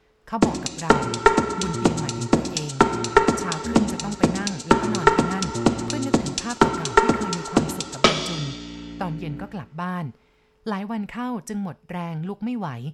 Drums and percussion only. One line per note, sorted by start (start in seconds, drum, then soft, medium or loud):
0.42 kick loud
0.42 shaker medium
0.55 closed hi-hat soft
0.55 shaker soft
0.66 closed hi-hat medium
0.78 shaker soft
0.90 kick loud
0.90 cross-stick medium
0.90 shaker medium
1.02 shaker soft
1.14 closed hi-hat medium
1.26 cross-stick medium
1.26 shaker soft
1.38 kick loud
1.38 shaker medium
1.50 shaker soft
1.61 closed hi-hat medium
1.74 shaker soft
1.85 kick loud
1.85 shaker medium
1.97 shaker soft
2.09 closed hi-hat medium
2.21 shaker soft
2.33 kick loud
2.33 shaker medium
2.45 closed hi-hat soft
2.45 shaker soft
2.57 closed hi-hat medium
2.69 shaker soft
2.81 kick loud
2.81 cross-stick medium
2.81 shaker medium
2.93 shaker soft
3.04 closed hi-hat medium
3.17 cross-stick medium
3.17 shaker soft
3.28 kick loud
3.28 shaker medium
3.40 shaker soft
3.52 closed hi-hat medium
3.64 shaker soft
3.76 kick loud
3.76 shaker medium
3.88 shaker soft
4.00 closed hi-hat medium
4.12 shaker soft
4.23 kick loud
4.23 shaker medium
4.35 closed hi-hat soft
4.35 shaker soft
4.47 closed hi-hat medium
4.59 shaker soft
4.71 kick loud
4.71 cross-stick medium
4.71 shaker medium
4.83 shaker soft
4.95 closed hi-hat medium
5.07 cross-stick medium
5.07 shaker soft
5.19 kick loud
5.19 shaker medium
5.31 shaker soft
5.42 closed hi-hat medium
5.55 shaker soft
5.66 kick loud
5.66 shaker medium
5.78 shaker soft
5.90 closed hi-hat medium
6.02 shaker soft
6.14 kick loud
6.14 shaker medium
6.26 closed hi-hat soft
6.26 shaker soft
6.38 closed hi-hat medium
6.50 shaker soft
6.61 kick loud
6.61 cross-stick medium
6.61 shaker medium
6.74 shaker soft
6.85 closed hi-hat medium
6.97 cross-stick medium
6.97 shaker soft
7.09 kick loud
7.09 shaker medium
7.21 shaker soft
7.33 closed hi-hat medium
7.45 shaker soft
7.57 kick loud
7.57 shaker medium
7.69 shaker soft
7.80 closed hi-hat medium
7.93 shaker soft
8.04 kick loud
8.04 snare loud
8.04 crash medium